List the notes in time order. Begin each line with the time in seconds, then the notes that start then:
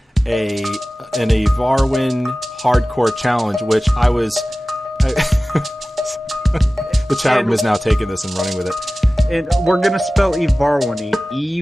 0.17 kick, shaker
0.32 D#5
0.49 shaker
0.57 shaker
0.64 D#6, shaker
0.73 shaker
0.82 shaker
1.13 D#5, shaker
1.30 kick, shaker
1.46 D#6, kick, shaker
1.78 kick, shaker
1.93 D#5, shaker
2.10 shaker
2.25 D#6
2.42 shaker
2.59 shaker
2.74 D#5, kick, shaker
3.06 D#6, shaker
3.23 shaker
3.39 shaker
3.54 D#5
3.71 shaker
3.87 D#6, kick, shaker
4.03 kick, shaker
4.36 D#5, shaker
4.52 shaker
4.68 D#6, shaker
5.00 kick, shaker
5.09 shaker
5.16 D#5
5.32 kick, shaker
5.50 D#6
5.65 shaker
5.81 shaker
5.97 D#5, shaker
6.29 D#6, shaker
6.45 kick, shaker
6.60 kick, shaker
6.77 D#5
6.93 kick, shaker
7.10 D#6, shaker
7.13 shaker
7.15 shaker
7.18 shaker
7.21 shaker
7.24 shaker
7.26 shaker
7.58 D#5, shaker
7.75 shaker
7.90 D#6, kick, shaker
8.23 shaker
8.27 shaker
8.31 shaker
8.35 D#5, shaker
8.39 shaker
8.43 shaker
8.47 shaker
8.51 shaker
8.55 shaker
8.61 shaker
8.66 shaker
8.70 D#6, shaker
8.77 shaker
8.82 shaker
8.88 shaker
8.96 shaker
9.03 kick
9.18 D#5, kick, shaker
9.50 F5, kick, shaker
9.66 C#5
9.83 F5, shaker
10.00 D#5
10.16 A#5, kick, shaker
10.32 D#5, shaker
10.48 kick, shaker
10.81 D#5, shaker
10.97 shaker
11.13 D#6, cross-stick, shaker